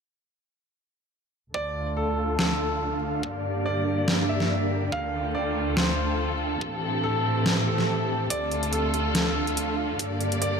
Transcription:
1.54 string section D2 D3 A3 F4 A4, ambient pad D4, grand piano D5, kick
1.63 ambient pad A4
1.97 grand piano A4
2.08 ambient pad F5
2.39 grand piano A4, snare
3.23 string section G2 A#3 G4 D5, kick
3.51 ambient pad A#4
3.66 grand piano D5
4.00 ambient pad G5
4.08 snare
4.29 grand piano E5
4.40 snare
4.92 string section D2 A3 F4 A4, grand piano F5, kick
5.07 ambient pad F5
5.35 grand piano D5
5.50 ambient pad A4
5.69 ambient pad A5
5.77 grand piano C5, snare
6.61 string section A2 E3 C4 G4, ambient pad C4, kick
6.94 ambient pad G4
7.04 grand piano A4, ambient pad E5
7.46 snare
7.67 grand piano A4
7.78 snare
8.30 string section D2 D3 A3 F4 A4, ambient pad D4, grand piano D5, kick, closed hi-hat
8.51 ambient pad A4, closed hi-hat
8.63 closed hi-hat
8.69 grand piano A4, ambient pad F5, closed hi-hat
8.94 closed hi-hat
9.15 grand piano A4, snare, closed hi-hat
9.47 closed hi-hat
9.57 closed hi-hat
9.99 string section G2 A#3 G4 D5, kick, closed hi-hat
10.13 ambient pad A#4
10.21 closed hi-hat
10.32 closed hi-hat
10.42 grand piano D5, closed hi-hat

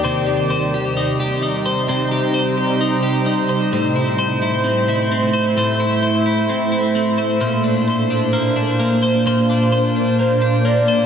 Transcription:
Already playing: clean electric guitar D4 D#4
0.04 clean electric guitar C3 C5, ambient pad C3 G3 D#4 C5
0.27 clean electric guitar G4
0.50 clean electric guitar C5
0.74 clean electric guitar G4
0.97 clean electric guitar D#4
1.20 clean electric guitar G4
1.43 clean electric guitar D#4
1.66 clean electric guitar C5
1.88 clean electric guitar C3 C5
2.12 clean electric guitar G4
2.34 clean electric guitar C5
2.57 clean electric guitar G4
2.81 clean electric guitar D#4
3.03 clean electric guitar G4
3.26 clean electric guitar D#4
3.49 clean electric guitar C5
3.72 clean electric guitar A2 C5, ambient pad A2 A3 E4
3.95 clean electric guitar E4
4.19 clean electric guitar C5
4.42 clean electric guitar E4
4.64 clean electric guitar C4
4.88 clean electric guitar E4
5.12 clean electric guitar C4
5.34 clean electric guitar C5
5.57 clean electric guitar A2 C5
5.80 clean electric guitar E4
6.03 clean electric guitar C5
6.26 clean electric guitar E4
6.49 clean electric guitar C4
6.72 clean electric guitar E4
6.95 clean electric guitar C4
7.18 clean electric guitar C5
7.41 clean electric guitar A#2 C5, ambient pad A#2 A#3 D4 C5
7.64 clean electric guitar D4
7.88 clean electric guitar C5
8.10 clean electric guitar D4
8.33 clean electric guitar A#3
8.56 clean electric guitar D4
8.79 clean electric guitar A#3
9.03 clean electric guitar C5
9.26 clean electric guitar A#2 C5
9.49 clean electric guitar D4
9.72 clean electric guitar C5
9.96 clean electric guitar D4
10.19 clean electric guitar A#3, soft synth lead C5
10.41 clean electric guitar D4
10.65 clean electric guitar A#3, soft synth lead D5
10.88 clean electric guitar C5

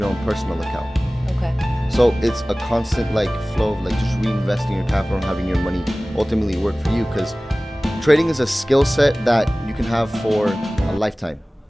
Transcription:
Already playing: upright bass C2, tonewheel organ A3 C4 F4, upright piano F4 A4 C5 E5
0.00 upright piano E5 A5
0.30 upright piano E5 A5, ride
0.61 upright piano G#5, ride
0.66 upright piano A5
0.95 upright bass B1, kick, ride
1.28 ride
1.59 upright piano G#5, kick, ride
1.63 upright piano A5
1.93 upright bass C2, upright piano G5, snare, ride
2.27 upright piano D5, ride
2.57 upright piano G#5, ride
2.61 upright piano A5
2.91 upright bass A1, tonewheel organ F3 A3 C4, upright piano F4 A4 C5 E5 G5, kick, ride
3.25 upright piano D5, ride
3.55 upright piano G#5, kick, ride
3.59 upright piano A5
3.90 upright bass B1, upright piano G5, snare, ride
4.23 upright piano D5, ride
4.57 upright piano A5, ride
4.89 upright bass C2, upright piano G5, kick, ride
5.22 upright piano D5, ride
5.55 upright piano A4, kick, ride
5.87 upright bass D2, snare, ride
6.20 ride
6.52 ride
6.84 upright bass A2, tonewheel organ C#4 F4 G4 C5, upright piano G4 A4 C5 E5, kick, ride
7.14 upright piano D#5
7.18 tonewheel organ E4 G4 C5, upright piano E5, ride
7.50 upright piano G5, kick, ride
7.83 upright bass G2, upright piano A5, snare, ride
8.16 upright piano C6, ride
8.49 ride
8.81 upright bass B2, upright piano D5 G5, kick, ride
9.14 ride
9.47 kick, ride
9.80 upright bass A2, snare
10.14 upright piano E5, snare
10.30 snare
10.46 upright piano A5, snare
10.63 snare
10.78 upright bass G#2, tonewheel organ D#3 C4 G#4 B4, upright piano D4 G#4 B4 E5, kick, ride

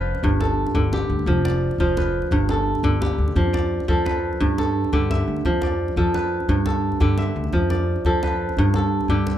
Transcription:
Already playing: upright bass F1, kora F3 F4 G4 B4 D5
0.15 djembe tone
0.23 upright bass G1, kora G2, djembe bass
0.40 kora A4, djembe slap, djembe tone
0.67 djembe slap, djembe tone
0.74 upright bass G1, kora D3, djembe slap, djembe bass
0.84 djembe slap
0.93 kora G4, djembe slap, djembe tone
1.02 djembe slap
1.10 upright bass D2, djembe slap
1.19 djembe tone
1.26 upright bass F1, kora F3, djembe bass
1.45 kora D5, djembe slap, djembe tone
1.54 djembe slap
1.71 djembe slap, djembe tone
1.78 upright bass F1, kora F3 F4, djembe slap, djembe bass
1.89 djembe slap
1.97 kora B4, djembe slap, djembe tone
2.22 djembe tone
2.31 upright bass G1, kora G2, djembe slap, djembe bass
2.49 kora A4, djembe slap, djembe tone
2.66 djembe slap
2.75 djembe tone
2.83 upright bass G1, kora D3, djembe slap, djembe bass
2.93 djembe slap
3.01 kora G4, djembe slap, djembe tone
3.18 upright bass D2
3.28 djembe tone
3.35 upright bass F2, kora F3, djembe bass
3.53 kora D5, djembe slap, djembe tone
3.80 djembe tone
3.88 upright bass F2, kora F3 A4, djembe slap, djembe bass
4.05 kora B4, djembe slap, djembe tone
4.33 djembe tone
4.40 kora G2, upright bass G2, djembe bass
4.58 kora A4, djembe slap, djembe tone
4.84 djembe slap, djembe tone
4.92 upright bass G2, kora D3 G4, djembe slap, djembe bass
5.02 djembe slap
5.11 kora E5, djembe slap, djembe tone
5.19 djembe slap
5.28 upright bass D2, djembe slap
5.36 djembe tone
5.45 upright bass F2, kora F3, djembe bass
5.62 kora D5, djembe slap, djembe tone
5.88 djembe tone
5.96 upright bass F2, kora F3 A4, djembe slap, djembe bass
6.14 kora B4, djembe slap, djembe tone
6.40 djembe tone
6.48 upright bass G2, kora G2, djembe bass
6.66 kora A4, djembe slap, djembe tone
6.92 djembe slap, djembe tone
7.00 upright bass G2, kora D3 G4, djembe slap, djembe bass
7.09 djembe slap
7.18 kora E5, djembe slap, djembe tone
7.26 djembe slap
7.35 upright bass D2, djembe slap
7.44 djembe tone
7.53 upright bass F2, kora F3, djembe bass
7.70 kora D5, djembe slap, djembe tone
7.96 djembe tone
8.05 upright bass F2, kora F3 A4, djembe slap, djembe bass
8.23 kora B4, djembe slap, djembe tone
8.49 djembe tone
8.57 upright bass G2, kora G2, djembe bass
8.74 kora A4, djembe slap, djembe tone
9.01 djembe slap, djembe tone
9.08 upright bass G2, kora D3 G4, djembe slap, djembe bass
9.18 djembe slap
9.27 djembe slap, djembe tone

